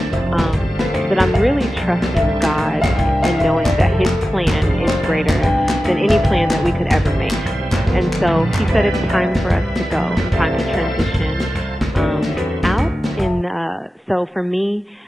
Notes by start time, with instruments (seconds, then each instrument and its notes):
Already playing: tonewheel organ F3 C4 D4 A4, upright piano C5
0.12 slap bass F1, upright piano F3 C4 E4, closed hi-hat
0.38 slap bass F#1, kick, snare, closed hi-hat
0.53 slap bass G1, tonewheel organ G3 C4 F4 A4, kick, closed hi-hat
0.79 upright piano A3 C4 F4 B4, snare, closed hi-hat
0.94 slap bass D2, upright piano C5, closed hi-hat
1.19 slap bass B1, upright piano A4, kick, snare, closed hi-hat
1.34 slap bass C2, upright piano F5, kick, closed hi-hat
1.60 snare, closed hi-hat
1.76 slap bass A#1, closed hi-hat
2.02 slap bass B1, snare, closed hi-hat
2.14 slap bass C2, tonewheel organ G3 C4 E4 A4, upright piano A3 D4 E4 E5, kick, closed hi-hat
2.43 snare, clap, closed hi-hat
2.58 slap bass A1, closed hi-hat
2.82 slap bass B1, upright piano F5, kick, snare, clap, closed hi-hat
2.96 slap bass C2, tonewheel organ G3 C4 E4 A4, upright piano A#3 D4 E4 G5, kick, closed hi-hat
3.03 tonewheel organ A#4
3.23 upright piano F5, snare, clap, closed hi-hat
3.37 slap bass D#1, upright piano E5, closed hi-hat
3.64 slap bass E1, upright piano D5, kick, snare, clap, closed hi-hat
3.78 slap bass F1, tonewheel organ F3 A3 E4 G4, upright piano G3 A3 E4 C5, kick, closed hi-hat
3.92 upright piano A4
4.06 snare, clap, closed hi-hat
4.21 slap bass G1, closed hi-hat
4.47 slap bass A1, kick, snare, clap, closed hi-hat
4.62 slap bass F1, tonewheel organ F3 C4 D4 F4, upright piano G3 G#3 D4, kick, closed hi-hat
4.87 upright piano C5, snare, clap, closed hi-hat
5.03 slap bass A#1, closed hi-hat
5.29 slap bass B1, kick, snare, clap, closed hi-hat
5.42 slap bass C2, tonewheel organ C3 E3 D4 B4, upright piano E3 B3 D4 G5, kick, closed hi-hat
5.69 snare, clap, closed hi-hat
5.84 slap bass D2, closed hi-hat
6.08 slap bass C2, upright piano E5, kick, snare, clap, closed hi-hat
6.24 slap bass G1, upright piano G5, kick, closed hi-hat
6.50 snare, clap, closed hi-hat
6.65 slap bass F1, closed hi-hat
6.91 slap bass F#1, kick, snare, clap, closed hi-hat
7.05 slap bass G1, upright piano E3 G3 C4, tonewheel organ G3 C4 D#4 C5, kick, closed hi-hat
7.10 tonewheel organ E4
7.31 snare, clap, closed hi-hat
7.45 slap bass B1, closed hi-hat
7.72 slap bass A1, kick, snare, clap, closed hi-hat
7.86 slap bass G1, upright piano F3 A3 B3, tonewheel organ G3 A#3 F4 A4, kick, snare
7.92 tonewheel organ B3
8.00 snare
8.13 clap, high tom
8.20 high tom
8.27 slap bass A#1, mid tom
8.40 mid tom
8.54 slap bass B1, clap, floor tom
8.60 floor tom
8.68 slap bass C2, upright piano C3 C4 G4 B4 E5, tonewheel organ E3 G3 B3 D4 E4 B4, kick, closed hi-hat
8.94 snare, closed hi-hat
9.08 slap bass A1, upright piano C4 G4 B4 E5, closed hi-hat
9.35 slap bass B1, kick, snare, closed hi-hat
9.50 slap bass C2, kick, closed hi-hat
9.75 snare, closed hi-hat
9.91 slap bass A#1, closed hi-hat
10.17 slap bass B1, kick, snare, closed hi-hat
10.32 slap bass C2, upright piano C3 C4 F4 A4 E5, tonewheel organ G3 A3 E4 F4 A4 C5, kick, closed hi-hat
10.59 snare, closed hi-hat
10.72 slap bass B1, upright piano C4 F4 G4 F5, closed hi-hat
10.78 upright piano A4
10.99 slap bass A1, kick, snare, closed hi-hat
11.14 slap bass C2, kick, closed hi-hat
11.40 snare, closed hi-hat
11.55 slap bass C2, closed hi-hat
11.81 slap bass C#2, kick, snare, closed hi-hat
11.94 slap bass D2, upright piano D3 C4 F#4 A4 D5, tonewheel organ F#3 C4 E4, kick, closed hi-hat
12.22 snare, closed hi-hat
12.35 slap bass E2, upright piano C4 F#4 A4 B4, closed hi-hat
12.63 slap bass D2, kick, snare, closed hi-hat
12.78 slap bass D2, kick, closed hi-hat
13.04 tonewheel organ F#3 C4 E4, snare, closed hi-hat
13.19 slap bass F1, upright piano E5 A5, closed hi-hat